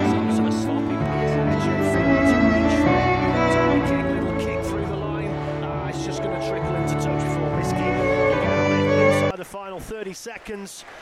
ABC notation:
X:1
M:2/4
L:1/16
Q:1/4=130
K:D
V:1 name="Violin"
F6 z2 | A4 e4- | e8 | d4 B4 |
c4 A3 G | F2 E2 D4 | D4 A3 G | F4 D4 |
D4 A3 G | B4 A2 B2 |]
V:2 name="Cello"
A,4- A, C D E | F3 D E3 D | C3 B, A,2 D2 | F3 D E3 D |
C4 c3 B | A2 G2 F4 | F4 c3 B | A4 F4 |
F4 c3 B | d4 c2 d2 |]
V:3 name="Grand piano"
(3A,,2 A,2 [DF]2 (3A,,2 A,2 [CE]2 | (3D,,2 A,2 [DF]2 (3G,,2 B,2 [DG]2 | (3A,,,2 E,,2 A,2 (3C2 E2 C2 | (3B,,,2 F,,2 F,2 (3B,2 D2 B,2 |
(3A,,,2 E,,2 A,2 (3E2 A,2 E2 | D,, A,, D A d f d A | C,, C, E A e g e A | D,, A,, D A d f d A |
B,,, F,, D B d f d B | G,, D, D B d g d B |]